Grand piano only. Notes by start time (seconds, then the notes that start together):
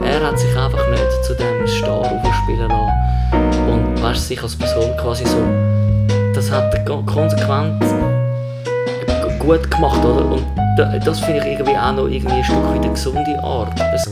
0.13 A#4
0.33 B4
0.76 C#5
0.97 C5
1.42 B4
1.60 A#4
1.83 D#5
2.03 F#5
2.25 A#5
2.70 G#5
2.88 F#5
3.32 F#3 A#3 B3 D#4
4.63 D#5
5.24 F#3 A#3 B3 D#4
5.46 C#5
6.09 B4
6.53 D#5
7.18 D#5
7.81 F#3 A#3 B3 D#4
8.01 C#5
8.66 B4
9.08 D#5
9.73 G#5
9.93 E3 G#3 B3 D#4
10.58 F#5
11.23 E5
11.67 G#5
12.26 G5
12.31 G#5
12.49 E3 G#3 B3 D#4
13.16 F#5
13.80 E5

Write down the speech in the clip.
Er hat sich einfach nicht zu dem Star aufspielen lassen und weißt, sich als Person quasi so, das hat er konsequent gut gemacht, oder? Und das finde ich irgendwie auch noch irgendwie ein Stück eine gesunde Art. Es ja.